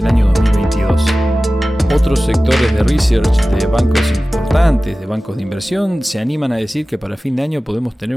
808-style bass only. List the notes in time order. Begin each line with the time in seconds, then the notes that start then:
Already playing: A1
0.90 D2
1.25 C2
1.80 A#1
2.34 D2
2.80 A#1
3.79 D2
4.15 F1
4.51 A1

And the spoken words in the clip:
el año 2022. Otros sectores de research de bancos importantes, de bancos de inversión, se animan a decir que para fin de año podemos tener